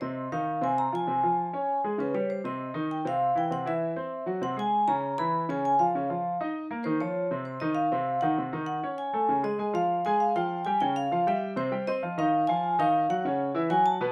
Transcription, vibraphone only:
0.01 D#5
0.32 F5
0.64 G#5
0.78 A#5
0.95 G#5
2.00 B4
2.15 C#5
2.30 C5
2.45 D#5
2.91 G5
3.07 F5
3.38 G5
3.52 F#5
3.68 E5
4.43 F#5
4.59 G#5
4.88 A#5
5.18 B5
5.50 G#5
5.65 G#5
5.79 F5
6.83 A#4 C5
7.00 C#5
7.45 C5
7.60 D#5
7.75 F5
8.21 F#5
8.66 F#5
8.98 G#5
9.44 D#5
9.75 F5
10.05 G#5
10.20 F5
10.36 G5
10.65 G#5
10.81 G5
10.96 F5
11.28 E5
11.57 C5
11.87 D#5
12.19 F5
12.47 G#5
12.80 F5
13.10 F#5
13.70 G#5
13.86 A5

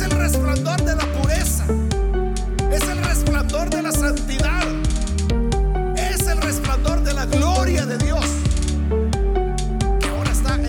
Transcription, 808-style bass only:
0.11 D2
0.56 D3
0.78 D2
1.24 D2
1.91 G1
2.59 G1
2.93 G2
3.04 G1
3.27 D2
3.49 F#1
3.94 D#1
4.39 D#1
4.73 G1
4.85 D#1
5.07 D#2
5.30 D#1
5.52 G1
6.20 G1
6.42 G2
6.54 G1
6.65 G1
6.88 G1
7.33 D2
7.78 D3
8.00 D2
8.45 D2
9.13 G1
9.81 G1
10.15 G2
10.26 G1
10.48 D2

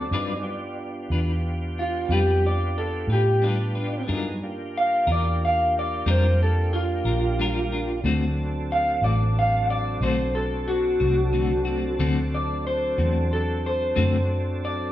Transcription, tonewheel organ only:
0.11 F#3 C4 D#4 G#4
0.42 B3 D4 F4 G4
4.07 F#3 B3 D#4 G#4
4.42 A#3 D4 F4 G4
8.04 F#3 C4 D4 A4
11.97 F#3 C4 D4 A4

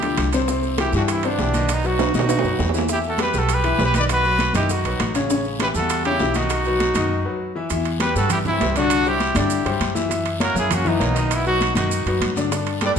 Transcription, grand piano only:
0.02 D3 F3 D4
0.33 C3 C4 C5
0.48 C3 C4 C5
0.79 E3 E4 G4
0.95 E3 E4 G4
1.25 C3 C4 C5
1.40 E3 E4 G4
1.55 D#3 D#4 D#5
1.84 F#3 F#4 B4
2.14 D#3 D#4 D#5
2.45 F#3 F#4 B4
2.74 E3 E4 E5
2.89 E3 E4 E5
3.18 G3 G4 B4
3.34 G3 G4 B4
3.64 E3 E4 E5
3.79 G3 G4 B4
3.95 D#3 D#4 D#5
4.25 F#3 F#4 B4
4.55 D#3 D#4 D#5
4.85 F#3 F#4 B4
5.15 C#3 C#4 C#5
5.31 C#3 C#4 C#5
5.61 E3 E4 G4
5.77 E3 G3 E4
6.06 C#3 C#4 C#5
6.21 E3 E4 G4
6.36 D#3 D#4 D#5
6.66 F#3 F#4 B4
6.96 D#3 D#4 D#5
7.25 F#3 F#4 B4
7.55 E3 E4 E5
7.71 E3 E4 E5
8.00 G3 G4 B4
8.15 G3 G4 B4
8.46 E3 E4 E5
8.62 G3 G4 B4
8.77 D3 D4 D5
9.06 G3 G4 C5
9.36 D3 D4 D5
9.65 G3 G4 C5
9.95 E3 E4 E5
10.09 E3 E4 E5
10.40 A#3 A#4 C#5
10.55 A#3 A#4 C#5
10.85 E3 E4 E5
10.99 A#3 A#4 C#5
11.14 D#3 D#4 D#5
11.46 F#3 F#4 B4
11.76 D#3 D#4 D#5
12.07 F#3 F#4 B4
12.37 D3 D4 D5
12.51 D3 D4 D5
12.82 G3 G4 A4

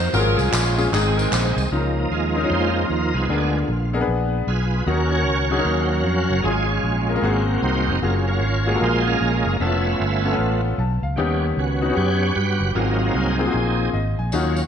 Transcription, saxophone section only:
0.00 C5
0.13 C#4 F4 A#4
0.38 G#4
0.52 G#3 C#4 F4
0.92 C4 D#4 G#4
1.16 A#4
1.32 D#4 G#4 C5

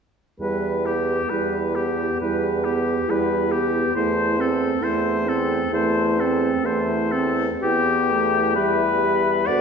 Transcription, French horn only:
0.40 G3
0.87 B3
1.31 G3
1.77 B3
2.22 G3
2.67 B3
3.10 G3
3.53 B3
3.96 A3
4.39 C4
4.83 A3
5.27 C4
5.74 A3
6.20 C4
6.65 A3
7.14 C4
7.63 B3
8.11 A3
8.56 G3
9.49 B3

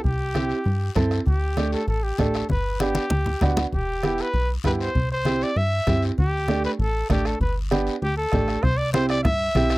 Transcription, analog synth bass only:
0.05 C2
0.66 G2
0.96 G2
1.27 D2
1.87 A1
2.19 A1
2.50 G1
3.11 D2
3.42 D2
3.72 E1
4.34 B1
4.65 G2
4.95 C2
5.56 G2
5.87 G2
6.18 D2
6.79 A1
7.10 A1
7.40 G1
8.02 D2
8.33 A1
8.63 C2
9.25 G2
9.55 B1

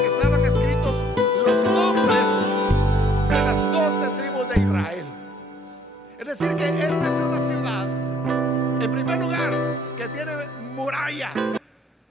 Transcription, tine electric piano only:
1.46 A3 E4 G4 B4 C5
1.64 A3 E4 G4 B4 C5
1.95 A3 E4 G4 B4 C5
2.06 G3 D4 A4 F#5
2.11 B4
3.30 G3 D4 A4 F#5
3.35 B4
6.40 E3 E4 F#4 G4 D5
6.58 E3 E4 F#4 G4 D5
6.89 E3 E4 F#4 G4 E5
7.01 C3 C4 E4 B4
7.06 D5
8.25 C3 C4 E4 B4
8.30 D5
9.06 C3 C4 E4 B4 E5
9.37 C3 C4 E4 B4 D5
9.50 C3 C4 E4 B4 D5
11.35 A3 E4 G4 B4 C5
11.54 A3 E4

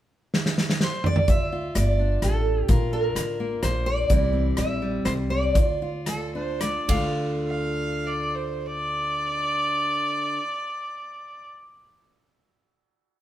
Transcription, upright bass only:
1.28 D2
1.75 G1
2.22 A1
2.69 A#1
3.15 A1
3.63 A#1
4.10 C2
4.58 A#1
5.06 C2
5.55 D2
6.89 D2

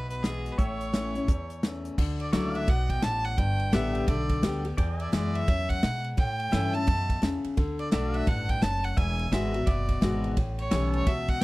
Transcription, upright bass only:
Already playing: B1
0.59 A1
1.28 E2
1.98 D2
2.33 C#2
2.68 B1
3.03 A1
3.38 G1
3.73 A1
4.08 B1
4.43 D2
4.78 E2
5.13 F#2
5.48 E2
5.83 B2
6.18 A2
6.53 G2
6.88 F#2
7.22 E2
7.45 muted upright bass stroke
7.57 D2
7.93 B1
8.27 A1
8.62 F#1
8.97 E1
9.32 G#1
9.67 F#1
10.02 G#1
10.37 A1
10.73 B1
11.07 C#2

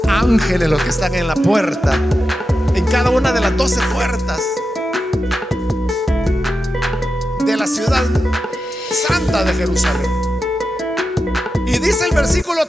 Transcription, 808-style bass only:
0.04 E1
0.23 E1
1.84 D2
2.11 D2
2.49 D2
2.68 D2
3.06 B1
3.25 B1
5.13 B1
5.51 B1
5.70 B1
6.08 E1
6.27 E1
7.87 D2
8.15 D2
9.10 B1
9.28 B1
11.17 B1
11.55 B1
11.74 B1
12.11 E1
12.30 E1

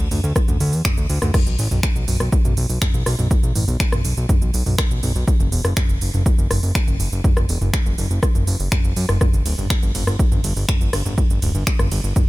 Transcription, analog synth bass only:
0.11 D2
0.24 D2
0.48 D2
0.60 D2
0.73 E2
0.97 D2
1.10 D2
1.22 D2
1.47 B1
1.59 A1
1.71 B1
1.96 B1
2.08 B1
2.20 B1
2.45 B1
2.57 B1
2.70 B1
2.94 B1
3.06 B1
3.19 B1
3.43 B1
3.55 A1
3.68 B1
3.92 B1
4.05 B1
4.17 B1
4.42 B1
4.54 B1
4.66 B1
4.91 B1
5.03 B1
5.15 B1
5.40 F#1
5.52 E1
5.65 F#1
5.89 F#1
6.01 F#1
6.14 F#1
6.38 F#1
6.51 F#1
6.63 F#1
6.88 F#1
7.00 F#1
7.12 F#1
7.37 F#1
7.49 E1
7.61 F#1
7.86 F#1
7.98 F#1
8.11 F#1
8.35 F#1
8.47 F#1
8.60 F#1
8.84 F#1
8.96 F#2
9.09 F#1
9.33 G1
9.46 D1
9.58 G1
9.83 G1
9.95 G1
10.07 G1
10.32 G1
10.44 G1
10.56 G1
10.81 G1
10.93 G1
11.06 G1
11.30 G1
11.42 D1
11.55 G1
11.79 G1
11.92 G1
12.04 G1

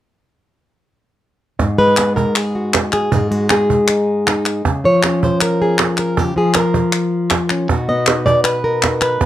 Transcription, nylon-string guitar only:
1.59 G#2
1.78 G#3 B4
1.99 B3
2.16 A#4
2.37 G#4
2.55 F#4
2.93 G#4
3.12 G#2 F4
3.31 G#3 F#4
3.50 G#4
3.89 D#4
4.27 D#4
4.66 C#3
4.84 F3 C#5
5.04 C#4
5.24 C5
5.42 A#4
5.62 G#4
5.99 A#4
6.17 C#3 G4
6.36 F3 G#4
6.56 A#4
7.51 C#4
7.70 B2 B3 D#4 F#4
7.89 B3 D#5
8.10 D#4
8.26 D5
8.44 B4
8.64 A#4
8.85 D#4
9.02 B4
9.21 B2

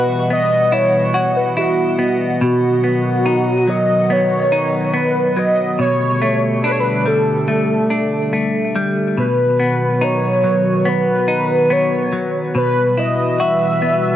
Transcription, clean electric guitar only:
Already playing: B2 B3 E4 F#4
0.30 B3
0.72 E4
1.14 F#4
1.57 E4
1.99 B3
2.41 B2
2.84 B3
3.26 D#4
3.67 F#3
4.10 B3
4.52 D#4
4.94 B3
5.36 F#3
5.79 B2
6.22 A3
6.64 D4
7.06 G3
7.48 A3
7.90 D4
8.33 A3
8.76 G3
9.17 B2
9.60 B3
10.01 D#4
10.44 F#3
10.85 B3
11.28 D#4
11.70 B3
12.12 F#3
12.55 B2
12.97 E4
13.40 F#4
13.82 B3

